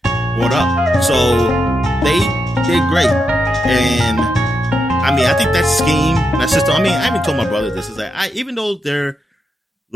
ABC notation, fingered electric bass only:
X:1
M:12/8
L:1/8
Q:3/8=111
K:Bbm
V:1 name="Fingered electric bass" clef=bass
B,,,3 F,,3 F,,,2 F,,, C,,3 | B,,,3 F,,3 A,,,2 A,,, E,,3 | B,,,3 F,,3 F,,,2 F,,, C,,3 | B,,,3 F,,3 A,,,2 A,,, E,,3 |]